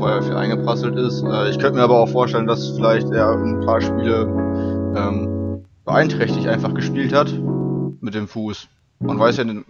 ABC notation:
X:1
M:4/4
L:1/16
Q:"Swing 16ths" 1/4=77
K:C#m
V:1 name="Tine electric piano"
[C,G,DEFB]4- [C,G,DEFB] z [C,G,DEFc]6- [C,G,DEFc] z [C,G,DEFB]2 | [F,,A,CEGB]3 [F,,A,CEGc]3 [F,,A,CEGc]6 z2 [=D,=G,=CE=FA]2 | [C,F,B,DEG]4- [C,F,B,DEG] z [C,F,B,DEF]2 z6 [B,,F,A,CDG]2 |]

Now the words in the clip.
weil er viel eingeprasselt ist. Äh, ich könnte mir aber auch vorstellen, dass vielleicht er ein paar Spiele ähm, beeinträchtigt einfach gespielt hat mit dem Fuß. Man weiß ja,